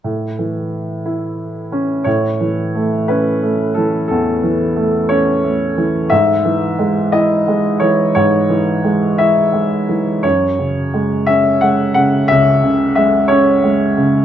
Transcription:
X:1
M:6/8
L:1/8
Q:3/8=59
K:Alyd
V:1 name="Grand piano"
z6 | c3 B2 A | A3 c2 z | e3 d2 c |
c3 e2 z | c3 e f f | e2 e c2 z |]
V:2 name="Grand piano" clef=bass
A,, E,2 E2 C | A,, E, A, C A, E, | E,, E, A, C A, E, | G,, E, G, E G, E, |
G,, E, G, E G, E, | F,, C, G, C G, C, | C,, C, G, C G, C, |]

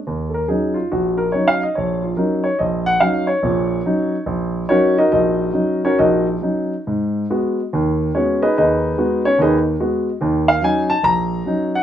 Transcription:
X:1
M:4/4
L:1/8
Q:"Swing" 1/4=142
K:Ebm
V:1 name="Grand piano"
z [=AB] _A F G B (3d f e | d F B d e g f d- | d4 z2 [DGBd] [EGBe] | [EGBe]3 [DGBd] [EGBe] z3 |
z6 [Dd] [EAce] | [EAce]3 [Dd] [EAce] z3 | z f a =a b3 g |]
V:2 name="Grand piano" clef=bass
E,,2 [G,DE] z B,,,2 [G,DE] z | B,,,2 [G,DE] z B,,,2 [G,DE] z | [B,,,B,,]2 [G,DE] z B,,,2 [G,E] z | B,,,2 [G,DE] z B,,,2 [G,DE] z |
A,,2 [A,CG] z [E,,E,]2 [A,CG] z | E,,2 [A,CG] z [E,,E,]2 [A,CG] z | [E,,E,]2 [G,DE] z B,,,2 [G,DE] z |]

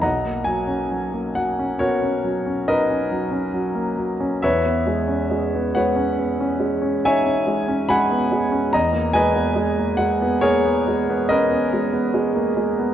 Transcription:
X:1
M:5/4
L:1/16
Q:1/4=70
K:G#m
V:1 name="Grand piano"
[dfa]2 g4 f2 [FAc]4 [ABd]8 | [Bce]6 [Bcf]6 [ceg]4 [fgb]4 | [da]2 [Bdg]4 f2 [GAc]4 [ABd]8 |]
V:2 name="Grand piano"
B,,, A, F, C F, A, F, C B, C F, C D C F, C F, A, F, C | E,, B, G, C G, B, G, C B, C G, C D C G, C G, B, G, C | E,, A, G, B, G, A, G, B, A, B, G, B, C B, G, B, G, A, G, B, |]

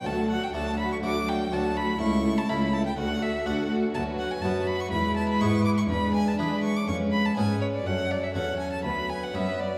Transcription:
X:1
M:4/4
L:1/16
Q:1/4=123
K:D
V:1 name="Violin"
a2 f g a2 b c' d'2 g2 a2 b2 | c'3 a b2 a g f2 e2 f2 z2 | [K:Emix] a2 f g a2 b c' b2 a b c'2 d' c' | b2 g a b2 c' d' c'2 b a g2 c d |
f2 d e f2 g a b2 g f e2 d2 |]
V:2 name="Violin section"
A2 A2 A2 A2 A2 A2 A2 A2 | A2 A2 A2 A2 A2 A2 A2 A2 | [K:Emix] B4 B4 B8 | B4 B4 B4 B4 |
A4 A4 B8 |]
V:3 name="Violin section"
F2 F2 F2 F2 F2 F2 F2 F2 | E2 E2 E2 E2 F2 F2 F2 F2 | [K:Emix] F4 F4 E8 | D4 D4 C4 C4 |
C4 C4 B,8 |]
V:4 name="Harpsichord"
D,,4 [D,,A,DF]4 [D,,A,DF]4 [D,,A,DF]4 | C,,4 [C,,A,EA]4 D,,4 [D,,DFA]4 | [K:Emix] D,,4 [F,,B,FB]4 E,,4 [G,,B,GB]4 | E,,4 [E,DGB]4 ^E,,4 [G,,CGB]4 |
F,,4 [E,,CFA]4 D,,4 [F,,B,FB]4 |]
V:5 name="Viola section" clef=bass
F,2 F,2 F,2 F,2 F,2 F,2 F,2 F,2 | A,2 A,2 A,2 A,2 A,2 A,2 A,2 A,2 | [K:Emix] F,4 F,4 G,8 | G,4 G,4 G,4 G,4 |
F,4 F,4 F,8 |]
V:6 name="Cello section" clef=bass
D,,4 D,,4 D,,4 D,,4 | C,,4 C,,4 D,,4 D,,4 | [K:Emix] D,,4 F,,4 E,,4 G,,4 | E,,4 E,4 ^E,,4 G,,4 |
F,,4 E,,4 D,,4 F,,4 |]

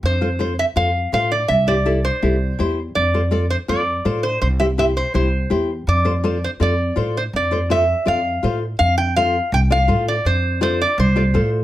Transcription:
X:1
M:4/4
L:1/8
Q:1/4=164
K:F
V:1 name="Resonator guitar played with a steel bar"
c3 e f2 f d | e d2 c4 z | d3 c d3 c | c e e c c2 z2 |
d3 c d3 c | d2 e2 f3 z | f g f2 g f2 d | c2 c d c3 z |]
V:2 name="Nylon-string guitar"
z [FAc] [FAc] z [FAc] z [FAc] z | z [EGc] [EGA] z [EGA] z [EGc] z | z [FAc] [FAd] z [FAc] z [FAc] z | z [EGc] [EGc] z [EGc] z [EGc] z |
z [FAc] [FAc] z [FAd] z [FAc] z | z [FAc] [FAc] z [FAd] z [FAc] z | z2 [FAc] z2 [FAd] [FAc] z | z2 [FAd] z2 [FAd] [FAc] z |]
V:3 name="Upright bass" clef=bass
F,,4 F,,2 A,,2 | C,,4 C,,2 E,,2 | F,,4 F,,2 A,,2 | C,,4 C,,2 E,,2 |
F,,4 F,,2 A,,2 | F,,4 F,,2 A,,2 | F,,4 C,,2 A,,2 | F,,4 C,,2 A,,2 |]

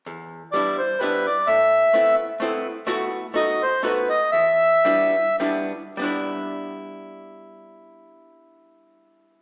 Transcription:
X:1
M:3/4
L:1/8
Q:"Swing" 1/4=118
K:Em
V:1 name="Accordion"
z2 d c B d | e3 z3 | z2 ^d c B d | e4 z2 |
z6 | z6 |]
V:2 name="Hollow-body jazz guitar"
E,,2 [G,B,DE] z [G,B,DE] z | A,,2 [A,B,CE] z [A,B,CE] z | [A,B,EF]2 [A,B,^DF] z [A,B,DF] z | E,,2 [G,B,DE] z [G,B,DE] z |
[G,B,DE]6- | [G,B,DE]6 |]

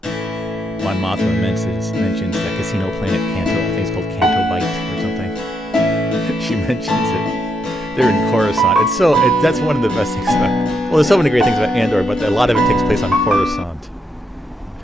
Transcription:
X:1
M:6/8
L:1/16
Q:3/8=53
K:A
V:1 name="Upright piano"
z12 | z8 z2 f2- | f6 e6 | a6 a3 b c'2 |
b6 g6 | f4 z2 b3 c' d'2 |]
V:2 name="Steel-string acoustic guitar"
[A,,E,A,CE]4 [E,A,CE]2 [A,,E,A,CE]4 [A,CE]2 | [A,,E,A,CE]4 [E,A,CE]2 [A,,E,A,CE]4 [A,CE]2 | [A,,E,A,CE]2 [A,CE]2 [E,A,CE]2 [A,,E,A,CE]2 [E,A,CE]2 [A,CE]2 | [A,,E,A,CE]2 [A,CE]2 [E,A,CE]2 [A,,E,A,CE]2 [E,A,CE]2 [A,CE]2 |
[B,,F,B,DF]2 [B,DF]2 [F,B,DF]2 [B,,F,B,DF]2 [F,B,DF]2 [B,DF]2 | [B,,F,B,DF]2 [B,DF]2 [F,B,DF]2 [B,,F,B,DF]2 [F,B,DF]2 [B,DF]2 |]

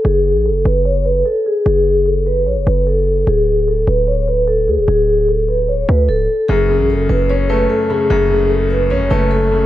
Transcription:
X:1
M:4/4
L:1/16
Q:1/4=149
K:F#m
V:1 name="Vibraphone"
G4 A2 B2 c2 B2 A2 G2 | G4 A2 B2 c2 B2 A4 | G4 A2 B2 c2 B2 A2 G2 | G4 A2 B2 c2 B2 A4 |
G4 A2 B2 c2 B2 A2 G2 | G4 A2 B2 c2 B2 A4 |]
V:2 name="Grand piano" clef=bass
z16 | z16 | z16 | z16 |
F,,2 C,6 C2 A,4 C,2 | F,,2 C,6 C2 A,4 C,2 |]
V:3 name="808-style bass" clef=bass
F,,,3 A,,,3/2 F,,,3/2 F,,,6 z4 | F,,,8 A,,, F,,, F,,,6 | D,,,6 D,,,8 D,, D,,, | D,,,8- D,,,2 D,,2 C,,,2 z2 |
F,,,3 A,,,3/2 F,,,3/2 F,,,6 z4 | F,,,8 A,,, F,,, F,,,6 |]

